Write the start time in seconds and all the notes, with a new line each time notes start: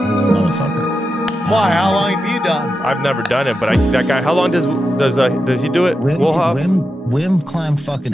Already playing: B3 C#4 D#4 G#4 B4 C5 C#5 D#5 F#5 D#6
0.29 E3 F#3 G#3 A#3 D#4 A#4 G#5
1.28 finger snap
2.27 F#6
3.25 finger snap
3.69 F#3 B3
3.74 B2 B3 C#4 D#4 G#4 C#5 D#5, kick, crash
3.79 G#4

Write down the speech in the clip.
It's a motherfucker. Why? How Um, long have you done? I've never done it, but I that guy. How long does does uh, does he do it? Wim, We'll have- Wim, Wim climbed fucking